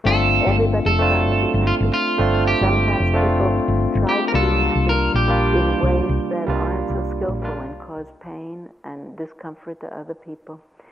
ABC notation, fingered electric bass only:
X:1
M:4/4
L:1/16
Q:"Swing 16ths" 1/4=112
K:C
V:1 name="Fingered electric bass" clef=bass
G,,,2 z G,,,2 z F,,,3 G,,, z G,,, z G,,, z2 | G,,,2 z G,,,2 z F,,,3 G,,, z G,,, z G,,, z2 | C,,2 z C,,2 z _B,,,3 C,, z C,, z C,, z2 | C,,2 z C,,2 z _B,,,3 C,, z C,, z C,, z2 |]